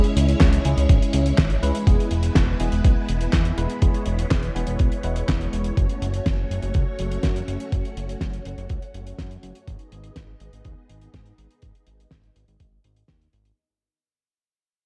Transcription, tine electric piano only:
0.00 0.62 G#3 medium
0.00 0.62 C#4 medium
0.00 0.62 E4 medium
0.00 0.62 G#4 medium
0.65 1.24 G#3 medium
0.65 1.24 C#4 medium
0.65 1.24 E4 medium
0.65 1.24 G#4 medium
1.63 1.84 G#3 medium
1.63 1.84 C#4 medium
1.63 1.84 E4 medium
1.63 1.84 B4 loud
1.87 2.57 G#3 medium
1.87 2.57 B3 medium
1.87 2.57 E4 medium
1.87 2.57 G#4 medium
2.60 3.19 G#3 medium
2.60 3.19 B3 medium
2.60 3.19 E4 medium
2.60 3.19 G#4 medium
3.58 3.79 G#3 medium
3.58 3.79 B3 medium
3.58 3.79 E4 medium
3.58 3.79 B4 loud
3.82 4.52 G#3 medium
3.82 4.52 B3 medium
3.82 4.52 E4 medium
3.82 4.52 G#4 medium
4.55 5.02 G#3 medium
4.55 5.02 B3 medium
4.55 5.02 E4 medium
4.55 5.02 G#4 medium
5.04 5.74 G#3 medium
5.04 5.74 B3 medium
5.04 5.74 E4 medium
5.04 5.74 B4 medium

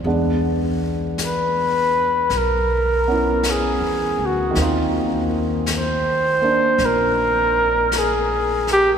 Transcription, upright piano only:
0.05 4.55 G#3 soft
0.05 3.06 B3 soft
0.05 4.56 D4 soft
3.08 4.55 B3 soft
3.08 4.56 C#4 soft
3.08 4.57 E4 soft
4.51 8.98 D#3 soft
4.51 6.40 A#3 soft
4.58 8.98 C4 soft
4.58 8.98 F4 medium
6.42 8.98 A#3 soft
6.42 8.98 D4 soft

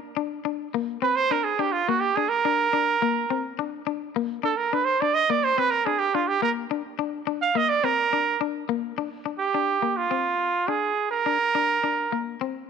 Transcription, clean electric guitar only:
0.17 0.39 D4 medium
0.45 0.68 D4 medium
0.74 0.97 A#3 medium
1.02 1.25 C4 medium
1.31 1.53 D4 medium
1.59 1.82 D4 medium
1.89 2.11 A#3 medium
2.17 2.27 D4 medium
2.45 2.67 D4 medium
2.73 2.96 D4 medium
3.02 3.24 A#3 medium
3.30 3.53 C4 medium
3.59 3.81 D4 medium
3.87 4.09 D4 medium
4.16 4.38 A#3 medium
4.43 4.54 D4 medium
4.73 4.95 D4 medium
5.02 5.24 D4 medium
5.30 5.52 A#3 medium
5.58 5.80 C4 medium
5.87 6.09 D4 medium
6.15 6.37 D4 medium
6.42 6.65 A#3 medium
6.71 6.81 D4 medium
6.99 7.22 D4 medium
7.27 7.50 D4 medium
7.55 7.78 A#3 medium
7.84 8.07 C4 medium
8.13 8.36 D4 medium
8.41 8.64 D4 medium
8.69 8.92 A#3 medium
8.98 9.09 D4 medium
9.26 9.49 D4 medium
9.54 9.78 D4 medium
9.82 10.06 A#3 medium
10.11 10.34 C4 medium
10.68 10.92 D4 medium
11.26 11.37 D4 medium
11.55 11.78 D4 medium
11.84 12.06 D4 medium
12.12 12.35 A#3 medium
12.41 12.64 C4 medium

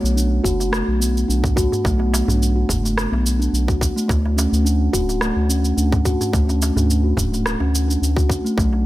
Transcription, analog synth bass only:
0.04 0.40 B1 loud
0.45 0.83 F#1 medium
0.88 1.25 B1 medium
1.29 1.67 B1 medium
1.85 2.23 B1 loud
2.28 2.65 B1 loud
2.69 3.07 F#1 medium
3.12 3.49 B1 medium
3.53 3.91 B1 medium
4.09 4.47 D2 loud
4.52 4.89 D2 loud
4.93 5.31 D1 medium
5.36 5.73 D2 medium
5.77 6.15 D2 medium
6.34 6.71 D2 loud
6.77 7.13 D2 loud
7.17 7.55 D1 medium
7.61 7.97 D2 medium
8.02 8.40 D2 medium
8.58 8.85 B1 loud

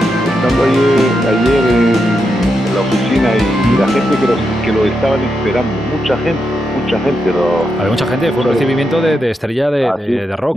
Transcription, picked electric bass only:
0.00 0.47 A1 medium
0.49 0.95 A#1 medium
0.97 1.20 A#1 medium
1.21 1.44 A#1 medium
1.46 1.69 A#1 medium
1.70 1.93 A#2 medium
1.95 2.18 A#1 loud
2.19 2.42 A#1 medium
2.42 2.89 C2 medium
2.92 3.15 C2 medium
3.15 3.38 C2 medium
3.39 3.63 C2 medium
3.64 3.87 C2 medium
3.90 4.35 C2 medium
4.37 9.07 D1 medium

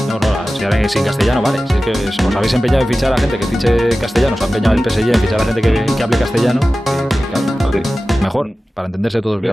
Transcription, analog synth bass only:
0.22 0.33 C#2 medium
0.47 0.58 C#3 medium
0.71 0.83 C#2 medium
0.96 1.18 C#3 loud
1.21 1.32 C#2 loud
1.45 1.67 C#3 medium
1.70 1.81 F#2 loud
1.94 2.05 F#1 medium
2.19 2.30 F#2 medium
2.44 2.55 F#1 medium
2.68 2.79 F#2 medium
2.93 3.15 F#1 loud
3.17 3.28 F#2 medium
3.42 3.64 F#1 medium
3.67 3.78 F#2 loud
3.91 4.02 F#1 medium
4.16 4.27 F#2 medium
4.40 4.51 F#1 medium
4.65 4.76 F#2 medium
4.90 5.01 F#1 loud
5.14 5.36 F#2 medium
5.39 5.50 F#1 medium
5.63 5.74 C#2 medium
5.88 5.99 C#3 medium
6.13 6.24 C#2 medium
6.37 6.48 C#3 medium
6.62 6.73 C#2 medium
6.86 7.08 C#3 loud
7.11 7.22 C#2 medium
7.36 7.58 C#3 medium
7.60 7.71 C#2 loud
7.85 7.96 C#3 medium
8.09 8.20 C#2 medium

